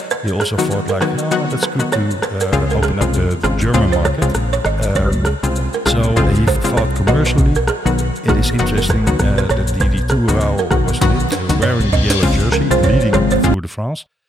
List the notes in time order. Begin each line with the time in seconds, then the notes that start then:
0.11 B4, shaker
0.28 shaker
0.40 G#4, cross-stick, shaker
0.58 D#3 F#3 B3 F#4, shaker
0.71 shaker
0.88 A#4, shaker
1.01 D#3 F#3 B3 F#4 B4, cross-stick, shaker
1.18 shaker
1.31 D#3 F#3 B3 F#4, shaker
1.50 shaker
1.63 B4, cross-stick, shaker
1.79 D#3 F#3 B3 F#4, shaker
1.92 C#5, cross-stick, shaker
2.11 shaker
2.22 B4, cross-stick, shaker
2.40 A#4, shaker
2.52 C#2 C#3 G#3 C4 F4, shaker
2.70 A#4, shaker
2.83 G#4, cross-stick, shaker
3.00 C2 C#3 G#3 C4 F4, shaker
3.14 shaker
3.31 shaker
3.43 G#1 C#3 G#3 C4 F4 G#4, cross-stick, shaker
3.61 shaker
3.74 C#2 C#3 G#3 C4 F4, shaker
3.92 C5, shaker
4.05 C#5, cross-stick, shaker
4.22 C2 C#3 G#3 C4 F4, shaker
4.34 A#1, cross-stick, shaker
4.53 C#5, shaker
4.65 G#1 D#5, cross-stick, shaker
4.83 shaker
4.95 C#2 C#5, kick, shaker
5.12 shaker
5.25 G#4, cross-stick, shaker
5.43 C2 C#3 G#3 C4 F4, shaker
5.56 shaker
5.73 A#4, shaker
5.86 C2 C#3 G#3 C4 F4 G#4, cross-stick, shaker
6.03 shaker
6.16 C#2 C#3 G#3 C4 F4, kick, shaker
6.35 shaker
6.47 C5, kick, cross-stick, shaker
6.64 C#3 G#3 C4 F4, shaker
6.77 C2 C#5, cross-stick, shaker
6.96 shaker
7.07 B1 D#3 F#3 B3 F#4 D#5, cross-stick, shaker
7.25 B4, shaker
7.38 kick, shaker
7.55 A#4, shaker
7.67 G#4, cross-stick, shaker
7.85 B1 D#3 F#3 B3 F#4, shaker
7.98 shaker
8.16 shaker
8.28 A#1 D#3 F#3 B3 F#4 G#4, kick, cross-stick, shaker
8.46 shaker
8.59 F#1 D#3 F#3 B3 F#4, shaker
8.78 A#4, shaker
8.89 B4, kick, cross-stick, shaker
9.07 C#2 D#3 F#3 B3 F#4, shaker
9.19 B1, kick, cross-stick, shaker
9.38 B4, shaker
9.49 A#1 C#5, cross-stick, shaker
9.67 shaker
9.80 B1 B4, kick, shaker
9.97 shaker
10.10 G#4, cross-stick, shaker
10.28 C#2 D#3 F#3 B3 F#4, shaker
10.41 shaker
10.58 A#4, shaker
10.71 B1 D#3 F#3 B3 F#4 G#4, kick, cross-stick, shaker
10.88 shaker
11.01 B1 D#3 F#3 B3 F#4, kick, snare, reverse cymbal, shaker
11.20 shaker
11.32 B4, snare, shaker
11.49 C#2 D#3 F#3 B3 F#4, snare, shaker
11.62 C#5, mid tom, shaker
11.80 B1, shaker
11.92 B1 D#5, floor tom, shaker
12.10 B4, snare, shaker
12.23 C#2 C#3 F3 G#3 C4 F4, kick, crash, shaker
12.40 shaker
12.52 A#4, cross-stick, shaker
12.70 C2 C#3 G#3 C4 F4 C5, shaker
12.83 C#5, kick, shaker
13.00 shaker
13.13 G#1 C#3 G#3 C4 F4 C#5, cross-stick, shaker
13.31 C5, shaker
13.43 C#2 C#3 G#3 C4 F4, kick, shaker